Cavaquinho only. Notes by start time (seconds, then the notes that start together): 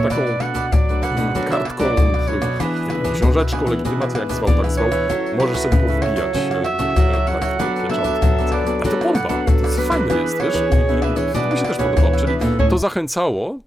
0.10 D4 A4 B4 D5
0.40 D4 A4 B4 D5
0.55 D4 A4 B4 D5
0.89 A4 B4 D5
1.02 D4 A4 B4 D5
1.17 A4 B4 D5
1.35 D4 A4 B4 D5
1.64 D4 A4 B4 D5
1.79 D4 A4 B4 D5
2.13 A4 B4 D5
2.27 D4 A4 B4 D5
2.42 A4 B4 D5
2.60 D4 G#4 B4 E5
2.89 D4 G#4 B4 E5
3.04 D4 G#4 B4 E5
3.39 G#4 B4 E5
3.52 D4 G#4 B4 E5
3.66 G#4 B4 E5
3.85 D4 G#4 B4 E5
4.15 D4 G#4 B4 E5
4.29 D4 G#4 B4 E5
4.63 G#4 B4 E5
4.77 D4 G#4 B4 E5
4.92 G#4 B4 E5
5.09 F#4 A4 C#5 E5
5.40 F#4 A4 C#5 E5
5.54 F#4 A4 C#5 E5
5.88 A4 C#5 E5
6.02 F#4 A4 C#5 E5
6.16 A4 C#5 E5
6.34 F#4 A4 C#5 E5
6.64 F#4 A4 C#5 E5
6.79 F#4 A4 C#5 E5
7.13 A4 C#5 E5
7.27 F#4 A4 C#5 E5
7.41 A4 C#5 E5
7.59 D4 A4 B4 D5
7.89 D4 A4 B4 D5
8.04 D4 A4 B4 D5
8.38 A4 B4 D5
8.52 D4 A4 B4 D5
8.67 A4 B4 D5
8.85 D4 A4 B4 D5
9.15 D4 A4 B4 D5
9.29 D4 A4 B4 D5
9.63 A4 B4 D5
9.77 D4 A4 B4 D5
9.91 A4 B4 D5
10.10 D4 G#4 B4 E5
10.39 D4 G#4 B4 E5
10.54 D4 G#4 B4 E5
10.89 G#4 B4 E5
11.02 D4 G#4 B4 E5
11.16 G#4 B4 E5
11.35 D4 G#4 B4 E5
11.65 D4 G#4 B4 E5
11.79 D4 G#4 B4 E5
12.13 G#4 B4 E5
12.27 D4 G#4 B4 E5
12.41 G#4 B4 E5
12.60 G#4 A4 C#5